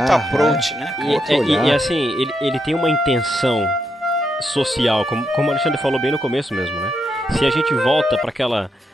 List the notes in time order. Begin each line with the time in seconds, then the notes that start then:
Already playing: A5
0.16 G5
0.38 F5
0.57 G5
0.81 G5
0.99 A5
1.06 G5
1.11 A5
1.24 A#5
1.42 D5
1.67 C5
1.86 D5
2.28 E5
2.53 G5
2.73 F5
4.01 F5
4.21 D#5
4.44 D5
4.56 C5
4.71 A#4
4.82 D5
5.27 D#5
5.50 F5
5.69 G5
6.51 D5
6.93 A#4
7.07 A4
7.22 G4
7.34 A#4
7.77 C5
8.00 D#5
8.18 F5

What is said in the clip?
Outro approach, né? Com E, outro e- e- olhar. e, assim, ele, ele tem uma intenção social, como, como o Alexandre falou bem no começo mesmo, né? Se a gente volta para aquela